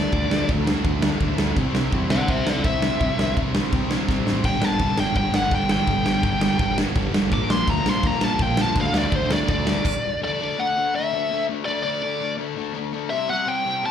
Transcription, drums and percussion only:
0.12 kick loud
0.12 crash medium
0.31 snare loud
0.49 kick loud
0.49 crash medium
0.67 snare loud
0.85 kick loud
0.85 crash medium
1.02 snare loud
1.20 kick loud
1.20 crash medium
1.38 snare loud
1.57 kick loud
1.57 crash medium
1.75 snare loud
1.92 kick loud
1.92 crash medium
2.10 snare loud
2.28 kick loud
2.28 crash medium
2.47 snare loud
2.64 kick loud
2.64 crash medium
2.82 snare loud
3.01 kick loud
3.01 crash medium
3.19 snare loud
3.37 kick loud
3.37 crash medium
3.55 snare loud
3.73 kick loud
3.73 crash medium
3.91 snare loud
4.09 kick loud
4.09 snare medium
4.27 snare loud
4.44 kick loud
4.44 crash medium
4.62 snare loud
4.79 kick loud
4.79 crash medium
4.98 snare loud
5.15 kick loud
5.15 crash medium
5.34 snare loud
5.51 kick loud
5.51 crash medium
5.69 snare loud
5.87 kick loud
5.87 crash medium
6.06 snare loud
6.23 kick loud
6.23 crash medium
6.41 snare loud
6.59 kick loud
6.59 crash medium
6.78 snare loud
6.96 kick loud
6.96 crash medium
7.14 snare loud
7.32 kick loud
7.32 crash medium
7.50 snare loud
7.68 kick loud
7.68 crash medium
7.86 snare loud
8.03 kick loud
8.03 crash medium
8.21 snare loud
8.39 kick loud
8.39 crash medium
8.57 snare loud
8.76 kick loud
8.76 crash medium
8.94 snare loud
9.12 kick loud
9.12 crash medium
9.31 snare loud
9.48 kick loud
9.48 crash medium
9.67 snare loud
9.85 kick loud
9.85 crash loud

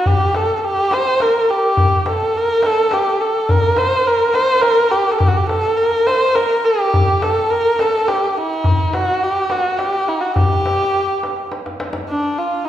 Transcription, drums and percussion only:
0.06 tombak dum medium
0.34 tombak tek medium
0.49 tombak ka soft
0.62 tombak ka soft
0.91 tombak tek medium
1.20 tombak tek medium
1.77 tombak dum medium
2.06 tombak tek medium
2.20 tombak ka soft
2.34 tombak ka soft
2.63 tombak tek medium
2.91 tombak tek medium
3.49 tombak dum medium
3.76 tombak tek medium
3.91 tombak ka soft
4.05 tombak ka soft
4.34 tombak tek medium
4.63 tombak tek medium
4.92 tombak ka soft
5.20 tombak dum medium
5.49 tombak tek medium
5.64 tombak ka soft
5.78 tombak ka soft
6.07 tombak tek medium
6.36 tombak tek medium
6.94 tombak dum medium
7.22 tombak tek medium
7.37 tombak ka soft
7.51 tombak ka soft
7.79 tombak tek medium
8.08 tombak tek medium
8.64 tombak dum medium
8.93 tombak tek medium
9.08 tombak ka soft
9.22 tombak ka soft
9.50 tombak tek medium
9.79 tombak tek medium
10.36 tombak dum loud
10.66 tombak tek medium
10.80 tombak ka soft
10.94 tombak ka soft
11.23 tombak tek medium
11.52 tombak tek medium
11.66 tombak ka medium
11.80 tombak tek medium
11.93 tombak ka medium

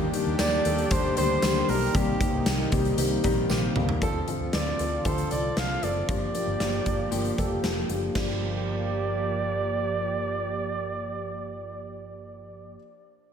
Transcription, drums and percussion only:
0.14 closed hi-hat medium
0.39 snare loud
0.39 closed hi-hat medium
0.39 tambourine medium
0.65 closed hi-hat medium
0.78 closed hi-hat soft
0.91 kick loud
0.91 closed hi-hat loud
1.17 closed hi-hat medium
1.42 snare loud
1.42 closed hi-hat medium
1.42 tambourine medium
1.69 open hi-hat medium
1.95 kick loud
1.95 closed hi-hat medium
2.21 kick loud
2.21 closed hi-hat medium
2.46 snare loud
2.46 closed hi-hat medium
2.46 tambourine medium
2.72 kick loud
2.72 closed hi-hat medium
2.85 closed hi-hat soft
2.98 closed hi-hat loud
3.24 kick medium
3.24 closed hi-hat medium
3.50 snare medium
3.50 tambourine medium
3.76 mid tom medium
3.89 floor tom medium
4.02 kick loud
4.02 closed hi-hat medium
4.28 closed hi-hat medium
4.53 snare loud
4.53 closed hi-hat medium
4.79 closed hi-hat medium
5.05 kick medium
5.05 closed hi-hat medium
5.18 closed hi-hat soft
5.31 closed hi-hat medium
5.57 snare loud
5.57 closed hi-hat medium
5.83 closed hi-hat medium
6.09 kick loud
6.09 closed hi-hat medium
6.35 closed hi-hat medium
6.60 snare medium
6.60 closed hi-hat medium
6.86 kick medium
6.86 closed hi-hat medium
7.12 closed hi-hat medium
7.25 closed hi-hat soft
7.38 kick medium
7.38 closed hi-hat medium
7.64 snare loud
7.64 closed hi-hat medium
7.90 closed hi-hat medium
8.15 kick medium
8.15 snare medium
8.15 crash medium

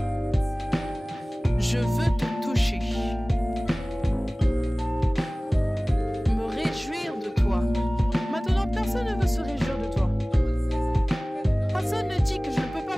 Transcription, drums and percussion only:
0.34 kick medium
0.34 closed hi-hat medium
0.60 closed hi-hat medium
0.72 snare loud
0.72 closed hi-hat medium
0.95 closed hi-hat soft
1.09 snare soft
1.09 closed hi-hat medium
1.32 closed hi-hat soft
1.45 kick loud
1.45 closed hi-hat medium
1.82 closed hi-hat medium
2.06 kick loud
2.06 closed hi-hat soft
2.20 snare loud
2.20 closed hi-hat medium
2.56 kick loud
2.56 closed hi-hat medium
2.81 closed hi-hat soft
2.91 closed hi-hat medium
3.30 kick medium
3.30 closed hi-hat medium
3.56 closed hi-hat medium
3.68 snare medium
3.68 closed hi-hat medium
3.91 closed hi-hat soft
4.04 kick medium
4.04 closed hi-hat medium
4.28 closed hi-hat soft
4.41 kick loud
4.41 closed hi-hat medium
4.63 closed hi-hat soft
4.79 closed hi-hat medium
5.02 kick medium
5.02 closed hi-hat soft
5.16 snare loud
5.16 closed hi-hat medium
5.52 kick medium
5.52 closed hi-hat medium
5.77 closed hi-hat soft
5.87 kick medium
5.87 closed hi-hat medium
6.14 closed hi-hat soft
6.25 kick medium
6.25 closed hi-hat medium
6.52 closed hi-hat medium
6.64 snare loud
6.64 closed hi-hat medium
6.87 closed hi-hat soft
7.01 snare soft
7.01 closed hi-hat medium
7.24 closed hi-hat soft
7.37 kick loud
7.37 closed hi-hat medium
7.75 closed hi-hat medium
7.99 kick medium
7.99 closed hi-hat medium
8.12 snare loud
8.12 closed hi-hat medium
8.48 kick medium
8.48 closed hi-hat medium
8.73 closed hi-hat medium
8.83 closed hi-hat medium
9.22 kick loud
9.22 closed hi-hat medium
9.48 closed hi-hat medium
9.60 snare loud
9.60 closed hi-hat medium
9.83 closed hi-hat soft
9.96 kick medium
9.96 closed hi-hat medium
10.20 closed hi-hat soft
10.34 kick loud
10.34 closed hi-hat medium
10.71 closed hi-hat medium
10.95 kick medium
10.95 closed hi-hat soft
11.08 snare loud
11.08 closed hi-hat medium
11.44 kick loud
11.44 closed hi-hat soft
11.69 closed hi-hat soft
11.80 closed hi-hat medium
12.18 kick loud
12.18 closed hi-hat medium
12.44 closed hi-hat soft
12.56 snare loud
12.56 closed hi-hat medium
12.79 closed hi-hat soft
12.93 closed hi-hat medium

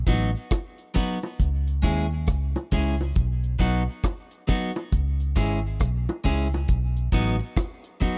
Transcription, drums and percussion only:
0.07 kick medium
0.07 closed hi-hat medium
0.07 high bongo soft
0.35 closed hi-hat soft
0.51 kick loud
0.51 cross-stick loud
0.51 closed hi-hat medium
0.51 high bongo medium
0.78 closed hi-hat soft
0.95 kick medium
0.95 open hi-hat medium
0.95 low bongo medium
1.23 high bongo medium
1.40 kick loud
1.40 closed hi-hat medium
1.67 closed hi-hat medium
1.84 kick loud
1.84 cross-stick medium
1.84 closed hi-hat medium
1.84 high bongo medium
2.11 closed hi-hat soft
2.27 kick loud
2.27 cross-stick loud
2.27 closed hi-hat medium
2.56 closed hi-hat soft
2.56 high bongo medium
2.72 kick medium
2.72 open hi-hat medium
2.72 low bongo medium
3.01 high bongo medium
3.16 kick loud
3.16 closed hi-hat medium
3.44 closed hi-hat soft
3.59 kick medium
3.59 closed hi-hat medium
3.59 high bongo soft
4.03 kick loud
4.03 cross-stick loud
4.03 closed hi-hat medium
4.03 high bongo medium
4.31 closed hi-hat soft
4.48 kick medium
4.48 open hi-hat medium
4.48 low bongo medium
4.76 closed hi-hat soft
4.76 high bongo medium
4.92 kick loud
4.92 closed hi-hat medium
5.20 closed hi-hat soft
5.36 kick loud
5.36 cross-stick medium
5.36 closed hi-hat medium
5.36 high bongo medium
5.80 kick loud
5.80 cross-stick loud
5.80 closed hi-hat medium
6.09 closed hi-hat soft
6.09 high bongo medium
6.24 kick medium
6.24 open hi-hat medium
6.24 low bongo medium
6.54 high bongo medium
6.68 kick loud
6.68 closed hi-hat medium
6.96 closed hi-hat soft
7.12 kick medium
7.12 closed hi-hat medium
7.12 high bongo soft
7.56 kick loud
7.56 cross-stick loud
7.56 closed hi-hat medium
7.56 high bongo medium
7.84 closed hi-hat medium
8.01 kick loud
8.01 open hi-hat medium
8.01 low bongo medium

